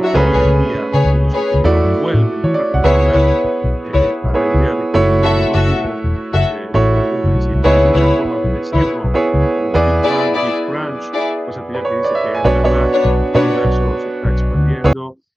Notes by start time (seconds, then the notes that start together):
Already playing: F#3 D4 E4 C#5
0.03 F#4 C#5 E5
0.14 C#2 A3 C#4 G#4 B4
0.33 C2 G#4 B4 C#5
0.45 C#2
0.74 muted fingered electric bass stroke
0.93 C#3 G#4 B4 C#5
1.04 C#2
1.34 G#4 B4 C#5
1.54 C#2
1.64 E2 A3 E4 F#4 D5
1.84 F#2
2.14 A2
2.44 E3 C#5
2.54 D5
2.74 C2 F#5
2.84 C#2 B3 E4 G#4 B4 C#5
3.14 C#2 E4 B4 C#5
3.44 muted fingered electric bass stroke
3.64 B1
3.93 C#2 E4 B4 C#5
4.24 B1
4.34 B3 E4 G#4 C#5
4.54 C#2
4.94 F#1 A3 E4 F#4 C#5
5.23 F#4 A4 E5
5.53 F#1 F#4 A4 E5
5.84 muted fingered electric bass stroke
6.04 E1
6.33 F#1 F#4 A4 E5
6.74 A1 A3 E4 F#4 C#5
7.24 F#1
7.34 B1
7.54 C2
7.64 C#2 B3 D#4 E4 G#4 B4 C#5
7.71 E4
7.94 C#2 E4 B4 C#5
8.25 muted fingered electric bass stroke
8.44 B1
8.73 C#2 E4 B4 C#5
9.04 B1
9.14 B3 E4 G#4 C#5
9.34 C#2
9.74 E2 B3 E4 G#4 D5
10.04 E4 G#4 D5
10.34 E4 G#4 D5
11.13 E4 G#4 D5
11.74 B4
11.85 C#5
12.04 D5
12.15 E5
12.35 G#5
12.44 B1 B3 D4 F#4 C#5
12.64 B3 D4 F#4 C#5
12.93 D4 B4 C#5
13.05 B1
13.34 B2 B3 D4 F#4 B4 C#5
13.65 B1
14.25 B1
14.54 D2
14.84 C#2 B3 E4 G#4 C#5